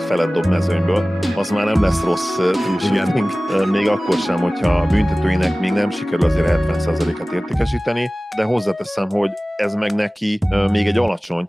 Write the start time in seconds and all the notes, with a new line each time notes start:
Already playing: E3 A#3 C#4 E4 G#4 C#5
0.17 D#3 C#4 B4, closed hi-hat
0.44 F#2 E3 D#4 C#5, closed hi-hat
0.70 closed hi-hat
0.96 E4, closed hi-hat
1.23 G#5, snare, closed hi-hat
1.49 C#4 E5, closed hi-hat
1.75 E2 B3 C#4 E4 F#4 G#4 C#6, kick, closed hi-hat
2.02 closed hi-hat
2.28 F#4, closed hi-hat
2.54 E4 B5, snare, closed hi-hat
2.80 B3 E4 G#5, closed hi-hat
3.06 A#3 C#4 F#5, closed hi-hat
3.20 E4 C#6
3.33 D#4, closed hi-hat
3.59 D#6, closed hi-hat
3.63 F#4
3.71 E4 C#6
3.80 D#4 B5
3.85 E4 C#6, closed hi-hat
3.91 E4
3.99 D#4 B5
4.12 snare, closed hi-hat
4.25 B3 G#5
4.38 C#4, closed hi-hat
4.52 A#3 F#5
4.64 D#2 A#3 C#4 D#4 F#4 G#5, kick, closed hi-hat
4.90 kick, snare, closed hi-hat
5.16 F#4, closed hi-hat
5.43 A#3 F#5, snare, closed hi-hat
5.69 E4, closed hi-hat
5.95 C#4, closed hi-hat
6.21 D#2 F#3 D#4 C#5, kick, closed hi-hat
6.48 kick, closed hi-hat
6.75 F#4, closed hi-hat
7.00 snare, closed hi-hat
7.27 D#4, closed hi-hat
7.53 C#2 G#5, kick, closed hi-hat
7.79 closed hi-hat
8.06 closed hi-hat
8.32 F#5, finger snap, closed hi-hat
8.58 D#5, closed hi-hat
8.84 C#5, closed hi-hat
9.11 E5, closed hi-hat
9.37 closed hi-hat
9.64 closed hi-hat
9.90 finger snap, closed hi-hat
10.16 closed hi-hat
10.42 F#2 F#5, kick, closed hi-hat
10.69 closed hi-hat
10.95 closed hi-hat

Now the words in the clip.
felett dob mezőnyből, az már nem lesz rossz true shooting, még akkor sem, hogyha a büntetőinek még nem sikerül azért 70%-et értékesíteni, de hozzáteszem, hogy ez meg neki még egy alacsony,